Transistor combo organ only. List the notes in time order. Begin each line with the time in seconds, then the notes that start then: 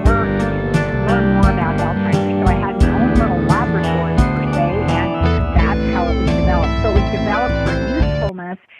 0.05 G3 D4 A#4
0.41 A4
1.07 G3 A#3 D4 G4
2.82 G#3 B3 D4 G4
3.19 A4
3.88 A#4
4.22 C5
4.47 D5
4.69 C5
4.92 D5
5.14 E5
5.62 C4 A4
8.00 D4 F4